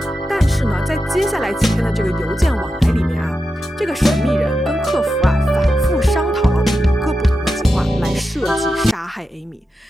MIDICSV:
0, 0, Header, 1, 5, 480
1, 0, Start_track
1, 0, Tempo, 803859
1, 1688, Time_signature, 12, 3, 24, 8
1, 5320, End_track
2, 0, Start_track
2, 0, Title_t, "Clean electric guitar"
2, 0, Program_c, 0, 27
2, 2429, Note_on_c, 0, 76, 106
2, 2535, Note_off_c, 0, 76, 0
2, 2553, Note_on_c, 0, 74, 94
2, 2657, Note_off_c, 0, 74, 0
2, 2669, Note_on_c, 0, 72, 78
2, 2775, Note_off_c, 0, 72, 0
2, 2785, Note_on_c, 0, 76, 101
2, 2893, Note_off_c, 0, 76, 0
2, 2908, Note_on_c, 0, 74, 97
2, 3015, Note_off_c, 0, 74, 0
2, 3029, Note_on_c, 0, 72, 83
2, 3135, Note_off_c, 0, 72, 0
2, 3144, Note_on_c, 0, 76, 95
2, 3253, Note_off_c, 0, 76, 0
2, 3269, Note_on_c, 0, 74, 95
2, 3376, Note_off_c, 0, 74, 0
2, 3392, Note_on_c, 0, 72, 98
2, 3613, Note_off_c, 0, 72, 0
2, 3627, Note_on_c, 0, 68, 106
2, 4554, Note_off_c, 0, 68, 0
2, 5320, End_track
3, 0, Start_track
3, 0, Title_t, "Tonewheel organ"
3, 0, Program_c, 1, 16
3, 0, Note_on_c, 1, 61, 67
3, 0, Note_on_c, 1, 64, 64
3, 0, Note_on_c, 1, 67, 62
3, 0, Note_on_c, 1, 71, 61
3, 1665, Note_off_c, 1, 61, 0
3, 1665, Note_off_c, 1, 67, 0
3, 1667, Note_off_c, 1, 64, 0
3, 1670, Note_off_c, 1, 71, 0
3, 1695, Note_on_c, 1, 69, 57
3, 1698, Note_on_c, 1, 63, 56
3, 1700, Note_on_c, 1, 67, 57
3, 1701, Note_on_c, 1, 72, 59
3, 1930, Note_on_c, 1, 62, 62
3, 1931, Note_off_c, 1, 69, 0
3, 1931, Note_on_c, 1, 68, 72
3, 1933, Note_off_c, 1, 63, 0
3, 1933, Note_on_c, 1, 74, 70
3, 1934, Note_off_c, 1, 67, 0
3, 1935, Note_off_c, 1, 72, 0
3, 1935, Note_on_c, 1, 66, 68
3, 4546, Note_off_c, 1, 62, 0
3, 4546, Note_off_c, 1, 68, 0
3, 4547, Note_off_c, 1, 74, 0
3, 4548, Note_off_c, 1, 66, 0
3, 4566, Note_on_c, 1, 49, 48
3, 4572, Note_on_c, 1, 55, 44
3, 4577, Note_on_c, 1, 59, 56
3, 4886, Note_off_c, 1, 49, 0
3, 4890, Note_off_c, 1, 55, 0
3, 4892, Note_off_c, 1, 59, 0
3, 5029, Note_on_c, 1, 66, 60
3, 5056, Note_off_c, 1, 66, 0
3, 5060, Note_on_c, 1, 64, 74
3, 5064, Note_on_c, 1, 67, 93
3, 5278, Note_off_c, 1, 64, 0
3, 5279, Note_off_c, 1, 67, 0
3, 5286, Note_on_c, 1, 64, 58
3, 5286, Note_on_c, 1, 67, 66
3, 5320, Note_off_c, 1, 64, 0
3, 5320, Note_off_c, 1, 67, 0
3, 5320, End_track
4, 0, Start_track
4, 0, Title_t, "Fingered electric bass"
4, 0, Program_c, 2, 33
4, 0, Note_on_c, 2, 30, 88
4, 224, Note_off_c, 2, 30, 0
4, 243, Note_on_c, 2, 31, 76
4, 944, Note_off_c, 2, 31, 0
4, 964, Note_on_c, 2, 33, 88
4, 1664, Note_off_c, 2, 33, 0
4, 1680, Note_on_c, 2, 40, 83
4, 2383, Note_off_c, 2, 40, 0
4, 2397, Note_on_c, 2, 38, 85
4, 3101, Note_off_c, 2, 38, 0
4, 3128, Note_on_c, 2, 37, 85
4, 3826, Note_off_c, 2, 37, 0
4, 3846, Note_on_c, 2, 35, 93
4, 4546, Note_off_c, 2, 35, 0
4, 4566, Note_on_c, 2, 33, 74
4, 5266, Note_off_c, 2, 33, 0
4, 5281, Note_on_c, 2, 45, 77
4, 5320, Note_off_c, 2, 45, 0
4, 5320, End_track
5, 0, Start_track
5, 0, Title_t, "Drums"
5, 6, Note_on_c, 9, 42, 54
5, 66, Note_off_c, 9, 42, 0
5, 243, Note_on_c, 9, 42, 70
5, 245, Note_on_c, 9, 36, 80
5, 303, Note_off_c, 9, 42, 0
5, 305, Note_off_c, 9, 36, 0
5, 725, Note_on_c, 9, 42, 62
5, 785, Note_off_c, 9, 42, 0
5, 962, Note_on_c, 9, 42, 83
5, 977, Note_on_c, 9, 38, 101
5, 1021, Note_off_c, 9, 42, 0
5, 1036, Note_off_c, 9, 38, 0
5, 1444, Note_on_c, 9, 42, 66
5, 1445, Note_on_c, 9, 36, 79
5, 1504, Note_off_c, 9, 42, 0
5, 1505, Note_off_c, 9, 36, 0
5, 1684, Note_on_c, 9, 42, 81
5, 1686, Note_on_c, 9, 36, 114
5, 1744, Note_off_c, 9, 42, 0
5, 1745, Note_off_c, 9, 36, 0
5, 2162, Note_on_c, 9, 42, 62
5, 2222, Note_off_c, 9, 42, 0
5, 2404, Note_on_c, 9, 42, 79
5, 2419, Note_on_c, 9, 38, 104
5, 2464, Note_off_c, 9, 42, 0
5, 2479, Note_off_c, 9, 38, 0
5, 2890, Note_on_c, 9, 42, 59
5, 2905, Note_on_c, 9, 38, 28
5, 2950, Note_off_c, 9, 42, 0
5, 2965, Note_off_c, 9, 38, 0
5, 3126, Note_on_c, 9, 36, 76
5, 3186, Note_off_c, 9, 36, 0
5, 3368, Note_on_c, 9, 36, 67
5, 3427, Note_off_c, 9, 36, 0
5, 3487, Note_on_c, 9, 36, 55
5, 3547, Note_off_c, 9, 36, 0
5, 3608, Note_on_c, 9, 36, 78
5, 3667, Note_off_c, 9, 36, 0
5, 3848, Note_on_c, 9, 36, 77
5, 3907, Note_off_c, 9, 36, 0
5, 3979, Note_on_c, 9, 38, 72
5, 4039, Note_off_c, 9, 38, 0
5, 4086, Note_on_c, 9, 36, 91
5, 4146, Note_off_c, 9, 36, 0
5, 4327, Note_on_c, 9, 36, 91
5, 4387, Note_off_c, 9, 36, 0
5, 4459, Note_on_c, 9, 38, 90
5, 4519, Note_off_c, 9, 38, 0
5, 4567, Note_on_c, 9, 49, 91
5, 4568, Note_on_c, 9, 36, 97
5, 4626, Note_off_c, 9, 49, 0
5, 4627, Note_off_c, 9, 36, 0
5, 4803, Note_on_c, 9, 51, 64
5, 4863, Note_off_c, 9, 51, 0
5, 5046, Note_on_c, 9, 51, 64
5, 5105, Note_off_c, 9, 51, 0
5, 5289, Note_on_c, 9, 51, 82
5, 5320, Note_off_c, 9, 51, 0
5, 5320, End_track
0, 0, End_of_file